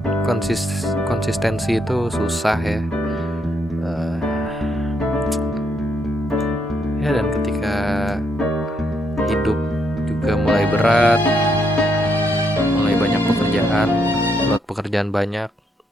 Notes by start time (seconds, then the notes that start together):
Already playing: D4 G4 B4 D5 E5
0.04 G1 G2 D4 G4 B4 E5
0.44 G1
0.57 G1
0.82 F#1 D4 G4 B4 E5
0.96 D4 G4 B4 D5
1.09 G1
1.35 G1 E5
1.61 G1 G5
1.87 G1 A5
2.12 E2 E3 E4 G4 B4 D5
2.53 E2
2.66 E2
2.91 D2 E4 G4 B4 D5
3.04 E4 G4 B4 D5
3.17 E2
3.44 E2
3.70 E2
3.96 E2
4.21 D2 D3 D4 E4 A4 D5
4.61 D2
4.74 D2
5.00 C2 D4 E4 A4 E5
5.13 D4 E4 A4 D5
5.26 D2
5.53 D2
5.79 D2
6.04 D2
6.30 D2 D3 D4 E4 A4 C#5
6.38 D5
6.70 D2
6.83 D2
7.08 C2 D4 E4 A4 D5
7.21 D4 E4 A4 D5
7.35 D2
7.61 D2
7.88 D2
8.14 D2
8.39 D#2 D#3 D#4 G4 A#4 C#5
8.79 D#2
8.92 D#2
9.17 C#2 D#4 G4 A#4 C5
9.30 D#4 G4 A#4 D#5
9.44 D#2
9.71 D#2
9.97 D#2
10.22 D#2 C3 C4
10.48 G#1 C3 D#3 G#3 A#3 D#4 G#4 G#5
10.75 G#1
11.00 G#1 F3 F4
11.26 G#1 D#3 D#4
11.53 G#1
11.78 G#1 D#3 D#4
12.05 G#1 G4 G5
12.31 G#1
12.56 A#1 C#3 C#4 F4 F5
12.83 A#1
12.91 A#2 A#3
13.10 A#1
13.25 A#2 A#3
13.35 A#1 C#3 G#3 C4
13.60 A#1 C#3 C#4
13.87 A#1 F3 F4 A#4 A#5
14.14 A#1
14.39 C2 C#3 C#4